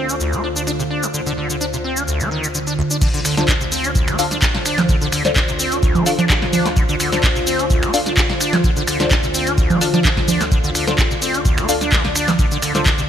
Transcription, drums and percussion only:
0.09 shaker
0.20 shaker
0.33 shaker
0.56 shaker
0.67 shaker
0.80 shaker
1.03 shaker
1.14 shaker
1.27 shaker
1.50 shaker
1.61 shaker
1.73 shaker
1.97 shaker
2.08 shaker
2.20 shaker
2.44 shaker
2.55 shaker
2.67 shaker
2.91 shaker
3.02 kick, closed hi-hat, crash, shaker
3.14 closed hi-hat, shaker
3.25 finger snap, open hi-hat, shaker
3.37 snare, closed hi-hat, shaker
3.48 kick, clap, closed hi-hat, shaker
3.61 closed hi-hat, shaker
3.72 open hi-hat, shaker
3.84 closed hi-hat, shaker
3.95 kick, closed hi-hat, shaker
4.08 finger snap, closed hi-hat, shaker
4.19 open hi-hat, shaker
4.31 snare, closed hi-hat, shaker
4.42 kick, clap, closed hi-hat, shaker
4.55 snare, closed hi-hat
4.66 finger snap, open hi-hat, shaker
4.78 snare, closed hi-hat, low conga, shaker
4.89 kick, closed hi-hat, shaker
5.01 closed hi-hat, shaker
5.12 finger snap, open hi-hat, shaker
5.25 snare, clap, closed hi-hat, shaker
5.36 kick, clap, closed hi-hat, shaker
5.48 closed hi-hat, shaker
5.59 open hi-hat, shaker
5.72 closed hi-hat, shaker
5.83 kick, closed hi-hat, shaker
5.95 closed hi-hat, low conga, shaker
6.06 open hi-hat, shaker
6.19 snare, closed hi-hat, low conga, shaker
6.30 kick, clap, closed hi-hat, shaker
6.42 snare, closed hi-hat
6.53 open hi-hat, low conga, shaker
6.66 snare, closed hi-hat, shaker
6.77 kick, closed hi-hat, shaker
6.89 closed hi-hat, shaker
7.00 finger snap, open hi-hat, shaker
7.12 snare, closed hi-hat, shaker
7.23 kick, clap, closed hi-hat, shaker
7.36 closed hi-hat, shaker
7.47 open hi-hat, shaker
7.59 closed hi-hat, shaker
7.70 kick, closed hi-hat, shaker
7.83 finger snap, closed hi-hat, shaker
7.94 open hi-hat, shaker
8.06 snare, closed hi-hat, shaker
8.17 kick, clap, closed hi-hat, shaker
8.30 snare, closed hi-hat
8.41 finger snap, open hi-hat, shaker
8.53 snare, closed hi-hat, low conga, shaker
8.64 kick, closed hi-hat, shaker
8.77 closed hi-hat, shaker
8.87 finger snap, open hi-hat, shaker
9.00 snare, clap, closed hi-hat, shaker
9.11 kick, clap, closed hi-hat, shaker
9.23 closed hi-hat, shaker
9.34 open hi-hat, shaker
9.47 closed hi-hat, shaker
9.58 kick, closed hi-hat, shaker
9.70 closed hi-hat, low conga, shaker
9.81 open hi-hat, shaker
9.94 snare, closed hi-hat, low conga, shaker
10.05 kick, clap, closed hi-hat, shaker
10.17 kick, snare, closed hi-hat
10.28 open hi-hat, low conga, shaker
10.41 snare, closed hi-hat, shaker
10.52 kick, closed hi-hat, shaker
10.64 closed hi-hat, shaker
10.75 finger snap, open hi-hat, shaker
10.87 snare, closed hi-hat, shaker
10.98 kick, clap, closed hi-hat, shaker
11.11 closed hi-hat, shaker
11.22 open hi-hat, shaker
11.34 closed hi-hat, shaker
11.45 kick, closed hi-hat, shaker
11.58 finger snap, closed hi-hat, shaker
11.69 open hi-hat, shaker
11.81 snare, closed hi-hat, shaker
11.92 kick, clap, closed hi-hat, shaker
12.05 snare, closed hi-hat
12.16 finger snap, open hi-hat, shaker
12.28 snare, closed hi-hat, low conga, shaker
12.39 kick, closed hi-hat, shaker
12.51 closed hi-hat, shaker
12.62 finger snap, open hi-hat, shaker
12.75 snare, clap, closed hi-hat, shaker
12.86 kick, clap, closed hi-hat, shaker
12.98 closed hi-hat, shaker

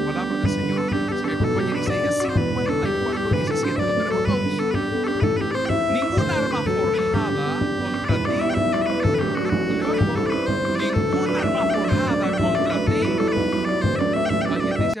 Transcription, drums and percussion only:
0.44 bodhran
0.61 bodhran
0.76 bodhran
0.91 bodhran
1.09 bodhran
1.24 bodhran
1.33 bodhran
1.40 bodhran
1.56 bodhran
1.72 bodhran
1.87 bodhran
2.04 bodhran
2.20 bodhran
2.28 bodhran
2.36 bodhran
2.53 bodhran
2.68 bodhran
2.83 bodhran
3.00 bodhran
3.15 bodhran
3.24 bodhran
3.31 bodhran
3.48 bodhran
3.63 bodhran
3.78 bodhran
3.96 bodhran
4.12 bodhran
4.19 bodhran
4.27 bodhran
4.44 bodhran
4.59 bodhran
4.74 bodhran
4.91 bodhran
5.07 bodhran
5.15 bodhran
5.22 bodhran
5.40 bodhran
5.55 bodhran
5.70 bodhran
5.87 bodhran
6.02 bodhran
6.10 bodhran
6.17 bodhran
6.34 bodhran
6.51 bodhran
6.66 bodhran
6.83 bodhran
6.99 bodhran
7.07 bodhran
7.14 bodhran
7.32 bodhran
7.61 bodhran
7.79 bodhran
7.94 bodhran
8.02 bodhran
8.09 bodhran
8.25 bodhran
8.41 bodhran
8.57 bodhran
8.74 bodhran
8.90 bodhran
9.05 bodhran
9.21 bodhran
9.37 bodhran
9.52 bodhran
9.85 bodhran
10.01 bodhran
10.18 bodhran
10.32 bodhran
10.48 bodhran
10.65 bodhran
10.80 bodhran
10.96 bodhran
11.13 bodhran
11.29 bodhran
11.44 bodhran
11.61 bodhran
11.76 bodhran
11.92 bodhran
12.08 bodhran
12.24 bodhran
12.39 bodhran
12.55 bodhran
12.72 bodhran
12.88 bodhran
13.05 bodhran
13.20 bodhran
13.37 bodhran
13.53 bodhran
13.69 bodhran
13.84 bodhran
14.01 bodhran
14.16 bodhran
14.30 bodhran
14.47 bodhran
14.63 bodhran
14.79 bodhran

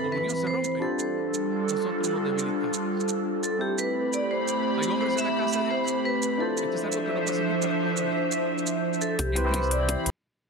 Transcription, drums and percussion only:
0.30 shaker
0.64 shaker
0.99 shaker
1.34 shaker
1.69 shaker
2.04 shaker
2.39 shaker
2.74 shaker
3.00 shaker
3.09 shaker
3.44 shaker
3.78 shaker
4.13 shaker
4.48 shaker
4.83 shaker
5.18 shaker
5.53 shaker
5.88 shaker
6.23 shaker
6.57 shaker
6.92 shaker
7.27 shaker
7.62 shaker
7.97 shaker
8.32 shaker
8.58 shaker
8.67 shaker
8.93 shaker
9.01 shaker
9.19 kick, closed hi-hat
9.36 closed hi-hat
9.54 kick, closed hi-hat
9.71 closed hi-hat
9.89 kick, closed hi-hat
10.06 closed hi-hat

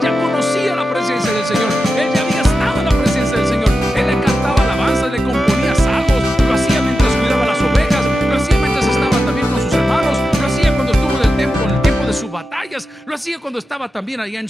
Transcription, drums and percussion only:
1.24 snare
1.54 snare
1.69 snare
1.84 snare
2.15 snare
2.30 snare
2.45 kick, closed hi-hat
2.61 closed hi-hat
2.75 closed hi-hat
2.91 kick, closed hi-hat
3.06 snare, tambourine
3.21 closed hi-hat
3.36 closed hi-hat
3.51 closed hi-hat
3.66 kick, closed hi-hat
3.81 closed hi-hat
3.97 closed hi-hat
4.12 closed hi-hat
4.27 snare, tambourine
4.42 closed hi-hat
4.57 kick, crash
4.72 closed hi-hat
4.88 closed hi-hat
5.03 closed hi-hat
5.18 closed hi-hat
5.33 closed hi-hat
5.48 snare, tambourine
5.63 closed hi-hat
5.78 kick, closed hi-hat
5.93 closed hi-hat
6.09 kick, closed hi-hat
6.24 closed hi-hat
6.39 kick, closed hi-hat
6.54 closed hi-hat
6.69 snare, tambourine
6.85 closed hi-hat
6.99 kick, open hi-hat
7.15 closed hi-hat
7.30 closed hi-hat
7.45 closed hi-hat
7.60 closed hi-hat
7.75 kick, closed hi-hat
7.90 snare, tambourine
8.05 closed hi-hat
8.21 closed hi-hat
8.36 closed hi-hat
8.51 kick, closed hi-hat
8.66 closed hi-hat
8.82 closed hi-hat
8.97 closed hi-hat
9.12 snare, tambourine
9.27 closed hi-hat
9.42 open hi-hat
9.57 closed hi-hat
9.72 closed hi-hat
9.88 closed hi-hat
10.03 closed hi-hat
10.18 closed hi-hat
10.33 snare, tambourine
10.48 closed hi-hat
10.63 kick, closed hi-hat
10.79 closed hi-hat
10.94 kick, closed hi-hat
11.09 closed hi-hat
11.24 kick, closed hi-hat
11.39 closed hi-hat
11.54 high tom
11.69 mid tom
11.85 kick, crash

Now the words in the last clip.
ya conocía la presencia del Señor. Él ya había estado en la presencia del Señor. Él le cantaba alabanzas, le componía salmos, lo hacía mientras cuidaba las ovejas, lo hacía mientras estaba también con sus hermanos, lo hacía cuando estuvo en el tiempo, en el tiempo de sus batallas, lo hacía cuando estaba también allá en